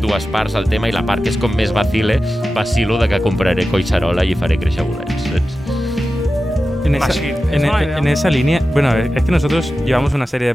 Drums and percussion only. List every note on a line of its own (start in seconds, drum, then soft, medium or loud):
0.08 snare medium
0.08 closed hi-hat medium
0.37 closed hi-hat medium
0.65 kick loud
0.65 closed hi-hat medium
0.96 closed hi-hat medium
1.24 snare loud
1.24 closed hi-hat medium
1.53 kick medium
1.53 closed hi-hat medium
1.84 kick medium
1.84 closed hi-hat medium
2.13 kick medium
2.13 closed hi-hat medium
2.43 snare medium
2.43 closed hi-hat medium
2.72 kick medium
2.72 closed hi-hat soft
3.00 kick loud
3.00 closed hi-hat medium
3.31 closed hi-hat medium
3.60 snare loud
3.60 closed hi-hat medium
3.89 kick medium
3.89 snare soft
3.89 closed hi-hat medium
4.20 kick medium
4.20 closed hi-hat loud
4.49 kick medium
4.49 closed hi-hat medium
4.65 kick medium
4.78 snare soft
4.78 closed hi-hat medium
5.09 snare medium
5.09 closed hi-hat soft
5.25 snare medium
5.37 kick medium
5.37 closed hi-hat medium
5.67 closed hi-hat medium
5.96 snare loud
5.96 closed hi-hat medium
6.25 kick medium
6.25 closed hi-hat medium
6.56 kick medium
6.56 closed hi-hat medium
6.84 kick medium
6.84 closed hi-hat medium
7.15 snare medium
7.15 closed hi-hat medium
7.44 kick medium
7.44 closed hi-hat soft
7.73 kick loud
7.73 closed hi-hat medium
8.03 closed hi-hat medium
8.32 snare loud
8.32 closed hi-hat medium
8.60 kick medium
8.60 closed hi-hat medium
8.90 closed hi-hat medium
9.19 kick medium
9.19 closed hi-hat medium
9.35 kick medium
9.49 snare medium
9.49 closed hi-hat medium
9.78 closed hi-hat medium
10.06 kick medium
10.06 closed hi-hat medium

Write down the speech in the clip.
dues parts el tema i la part que és com més vacile vacilo de que compraré coixarola i faré créixer bolets, saps? En esa, Machine. en, Es buena e- en esa línea, bueno, es que nosotros llevamos una serie de